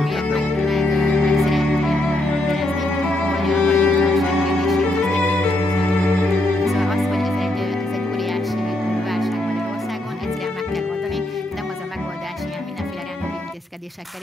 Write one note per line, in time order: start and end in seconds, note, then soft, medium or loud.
0.00 0.10 D3 medium
0.00 0.13 F#4 medium
0.11 2.58 D2 medium
0.11 2.63 F#3 medium
0.11 2.58 D4 medium
0.11 0.56 A4 medium
0.56 1.43 G4 medium
1.41 1.84 F#4 medium
1.83 2.23 E4 medium
2.21 2.64 D4 medium
2.61 5.04 E2 medium
2.61 5.02 G3 medium
2.61 4.99 C#4 medium
2.61 3.04 C#4 medium
3.03 3.44 E4 medium
3.43 4.21 G4 loud
4.22 4.65 F#4 medium
4.63 4.85 G4 medium
4.83 5.04 A4 medium
5.02 6.65 F#2 medium
5.02 6.67 F#3 medium
5.02 8.34 D4 medium
5.02 5.45 B4 loud
5.44 6.26 A4 medium
6.25 6.69 G4 medium
6.66 7.56 G2 medium
6.66 8.49 B3 medium
6.66 6.90 F#4 medium
6.89 7.12 D4 medium
7.11 7.55 E4 medium
7.55 10.03 A2 medium
7.55 8.49 G4 medium
8.47 10.03 A3 soft
8.47 8.95 D4 medium
8.47 9.38 F#4 medium
8.94 9.82 C#4 soft
9.36 9.83 E4 medium
9.81 10.24 B3 soft
9.81 10.25 F#4 medium
10.23 10.31 D2 soft
10.23 10.31 F#3 soft
10.23 10.32 D4 soft
10.23 10.70 A4 medium
10.67 10.75 D2 soft
10.67 10.75 F#3 soft
10.67 10.76 D4 soft
10.67 11.55 G4 medium
11.09 11.17 D2 soft
11.09 11.17 F#3 soft
11.09 11.18 D4 soft
11.51 11.60 D2 soft
11.51 11.59 F#3 soft
11.51 11.61 D4 soft
11.51 11.95 F#4 medium
11.95 12.03 D2 soft
11.95 12.03 F#3 soft
11.95 12.04 D4 soft
11.95 12.40 E4 medium
12.37 12.45 D2 soft
12.37 12.45 F#3 soft
12.37 12.46 D4 soft
12.37 12.60 D4 medium
12.59 12.81 B3 medium
12.79 12.87 E2 soft
12.79 12.87 G3 soft
12.79 13.23 C#4 medium
12.79 12.88 C#4 soft
13.21 13.29 E2 soft
13.21 13.29 G3 soft
13.21 13.30 C#4 soft
13.21 13.55 E4 medium